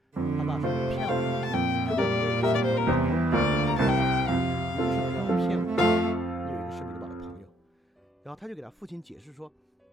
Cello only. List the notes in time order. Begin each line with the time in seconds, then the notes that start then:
0.16 D3
0.64 C3
1.09 C3
1.53 A#2
1.99 A#2
2.89 C3
3.11 E3
3.34 D3
3.80 C3
4.29 C3
4.78 C3
5.16 G3
5.29 F3
5.67 A3
5.80 A3